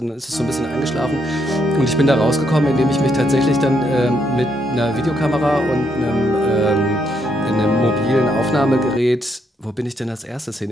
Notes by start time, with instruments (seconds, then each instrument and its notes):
0.32 tuba D#2, trombone section D#3, pipe organ D#3 A#3 G4 A#4, french horn section D#4, trumpet section D#5 G5
0.90 trombone section F3, french horn section F4
1.09 trombone section D#3, french horn section D#4
1.29 trombone section D#3, french horn section D#4
1.48 trombone section G3, french horn section G4, trumpet section D#5 G5
2.05 trombone section D#3, french horn section D#4, trumpet section D#5 G5
2.25 trombone section D#3, french horn section D#4
2.43 trombone section C#3, french horn section C#4
2.62 tuba C#2, trombone section C#3, pipe organ F3 G#3 G#4 C#5, french horn section C#4, trumpet section F5 G#5
4.92 tuba D#2, trombone section D#3, pipe organ D#3 G3 D#4 A#4, french horn section D#4, trumpet section D#5 G5
5.50 trombone section F3, french horn section F4
5.68 trombone section D#3, french horn section D#4
5.87 trombone section D#3, french horn section D#4
6.06 trombone section G3, french horn section G4, trumpet section D#5 G5
6.64 trombone section D#3, french horn section D#4, trumpet section D#5 G5
6.84 trombone section D#3, french horn section D#4
7.02 trombone section C3, french horn section C4
7.21 tuba G#1, trombone section C3, pipe organ G#3 G#4, french horn section C4, trumpet section D#5 G#5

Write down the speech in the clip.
Und dann ist es so ein bisschen eingeschlafen. Und ich bin da rausgekommen, indem ich mich tatsächlich dann ähm, mit einer Videokamera und einem, ähm, einem mobilen Aufnahmegerät wo bin ich denn als erstes hin?